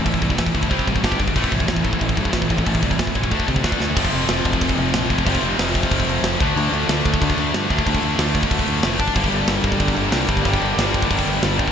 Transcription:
<<
  \new Staff \with { instrumentName = "Analog synth pad" } { \time 4/4 \key f \major \tempo 4 = 185 r1 | r1 | r1 | r1 |
r1 | r1 | r1 | <d' g' bes' g''>1~ |
<d' g' bes' g''>1 | }
  \new Staff \with { instrumentName = "Distorted electric guitar" } { \time 4/4 \key f \major <a, e a c' e' a'>4. <a, e a c' e' a'>8 <c g c' g'>4 <g d' g' d''>4 | <a c' e' a'>4. <a c' e' a'>2~ <a c' e' a'>8 | <a c' e' a'>4. <a c' e' a'>8 <d a d' a'>4 <d a d' a'>4 | <f, c f a c'>2.~ <f, c f a c'>8 <f, c f a c'>8 |
<f, c f a c'>2.~ <f, c f a c'>8 <d f a d'>8~ | <d f a d'>2. <d f a d'>8 <d f a d'>8~ | <d f a d'>2. <d f a d'>8 r8 | <g, d g bes d'>2.~ <g, d g bes d'>8 <g, d g bes d'>8 |
<g, d g bes d'>2.~ <g, d g bes d'>8 <g, d g bes d'>8 | }
  \new Staff \with { instrumentName = "Distorted electric guitar" } { \clef bass \time 4/4 \key f \major <a, e>8 <a, e>16 <a, e>16 <a, e>8 <a, e>16 <a, e>16 <c g c'>8 <c g>16 <c g>16 <g, d g>8 <g, d>16 <g, d>16 | <a, e a>8 <a, e>16 <a, e>16 <a, e>8 <a, e>16 <a, e>16 <a, e>8 <a, e>16 <a, e>16 <a, e>8 <a, e>16 <a, e>16 | <a, e>8 <a, e>16 <a, e>16 <a, e>8 <a, e>16 <a, e>16 <d a d'>8 <d a>16 <d a>16 <d a d'>8 <d a>16 <d a>16 | <f, c f>1 |
<f, c f>2.~ <f, c f>8 <d a d'>8~ | <d a d'>2.~ <d a d'>8 <d a d'>8~ | <d a d'>2.~ <d a d'>8 r8 | <g, d g>1 |
<g, d g>1 | }
  \new Staff \with { instrumentName = "Fingered electric bass" } { \clef bass \time 4/4 \key f \major a,,8 c,8 e,8 d,8 c,8 a,,8 g,,8 g,,8 | a,,8 c,8 e,8 a,,8 a,,8 g,8 a,,8 a,,8 | a,,8 c,8 e,8 a,,8 d,8 c8 d,8 d,8 | f,,8 f,,8 f,,8 f,,8 f,,8 f,,8 bes,,8 f,,8 |
f,,8 f,,8 f,,4 f,,8 f,,8 f,,8 d,8 | d,8 d,8 d,8 d,8 d,8 d,8 g,8 d,8 | d,8 d,8 d,4 d,8 d,8 f,,4 | g,,8 g,,8 g,,8 g,,8 g,,8 g,,8 c,8 g,,8 |
g,,8 g,,8 g,,4 g,,8 g,,8 g,,4 | }
  \new DrumStaff \with { instrumentName = "Drums" } \drummode { \time 4/4 <cymc bd>16 bd16 <cymc bd>16 bd16 <cymc bd sn>16 bd16 <cymc bd>16 bd16 <cymc bd>16 bd16 <cymc bd>16 bd16 <cymc bd sn>16 bd16 <cymc bd>16 bd16 | <cymc bd>16 bd16 <cymc bd>16 bd16 <cymc bd sn>16 bd16 <cymc bd>16 bd16 <cymc bd>16 bd16 <cymc bd>16 bd16 <cymc bd sn>16 bd16 <cymc bd>16 bd16 | <cymc bd>16 bd16 <cymc bd>16 bd16 <cymc bd sn>16 bd16 <cymc bd>16 bd16 <cymc bd>16 bd16 <cymc bd>16 bd16 <cymc bd sn>16 bd16 sn8 | <cymc bd>16 bd16 cymc8 <cymc sn>8 <cymc bd>16 bd16 <cymc bd>16 bd16 cymc8 <cymc sn>8 <cymc bd>16 bd16 |
<cymc bd>16 bd16 cymc8 <cymc sn>8 <cymc bd>16 bd16 <cymc bd>16 bd16 cymc8 <cymc sn>8 <cymc bd>8 | cymc8 cymc8 <cymc sn>8 <cymc bd>16 bd16 <cymc bd>16 bd16 cymc8 <cymc sn>8 <cymc bd>16 bd16 | <cymc bd>16 bd16 cymc8 <cymc sn>8 <cymc bd>16 bd16 <cymc bd>16 bd16 cymc8 <cymc sn>8 <cymc bd>16 bd16 | <cymc bd>16 bd16 cymc8 <cymc sn>8 <cymc bd>16 bd16 <cymc bd>16 bd16 cymc8 <cymc sn>8 <cymc bd>16 bd16 |
<cymc bd>16 bd16 cymc8 <cymc sn>8 <cymc bd>16 bd16 <cymc bd>16 bd16 cymc8 <cymc sn>8 <cymc bd>16 bd16 | }
>>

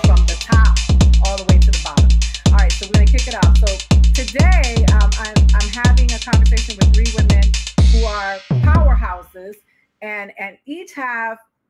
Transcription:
\new DrumStaff \with { instrumentName = "Drums" } \drummode { \time 4/4 \tempo 4 = 124 <hh bd>16 hh16 hho16 hh16 <hh bd>16 hh16 hho16 <hh bd>16 <hh bd>16 hh16 hho16 hh16 <hh bd>16 hh16 hho16 hh16 | <hh bd>16 hh16 hho16 hh16 <hh bd>16 hh16 hho16 hh16 <hh bd>16 hh16 hho16 hh16 <hh bd>16 hh16 hho16 hh16 | <hh bd>16 hh16 hho16 hh16 <hh bd>16 hh16 hho16 <hh bd>16 <hh bd>16 hh16 hho16 hh16 <hh bd>16 hh16 hho16 hh16 | <hh bd>16 hh16 hho16 hh16 <hh bd>16 hh16 hho16 hh16 <hh bd>16 hh16 hho16 <hh bd>16 <hh bd>16 hh16 hho16 hh16 |
<cymc bd>4 r8 toml16 tomfh16 bd4 r4 | r4 r4 r4 r4 | }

